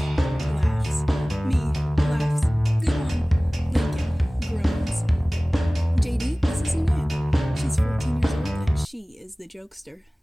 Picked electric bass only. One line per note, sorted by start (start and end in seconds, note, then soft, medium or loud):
0.00 0.13 D2 medium
0.18 0.35 C3 medium
0.40 0.58 D2 medium
0.63 0.80 A2 medium
0.86 1.03 D2 medium
1.08 1.25 D2 medium
1.31 1.48 G2 medium
1.53 1.70 D2 medium
1.76 1.93 D2 medium
1.98 2.15 D3 medium
2.20 2.37 D3 medium
2.43 2.77 A2 medium
2.87 3.04 D2 medium
3.08 3.26 E1 medium
3.31 3.48 E1 medium
3.52 3.70 E1 medium
3.75 3.93 D2 loud
3.97 4.15 E1 medium
4.20 4.38 B1 medium
4.42 4.60 E1 medium
4.64 4.82 E1 medium
4.88 5.05 A1 medium
5.09 5.27 E1 medium
5.32 5.49 E1 medium
5.53 5.71 E2 medium
5.76 5.94 E2 medium
5.99 6.34 B1 medium
6.43 6.61 G1 medium
6.66 6.83 E1 medium
6.88 7.05 D2 medium
7.11 7.29 D2 medium
7.33 7.50 C3 medium
7.54 7.72 D2 medium
7.78 7.95 A2 medium
7.98 8.17 D2 medium
8.23 8.40 D2 medium
8.43 8.61 G2 medium
8.68 8.85 D2 medium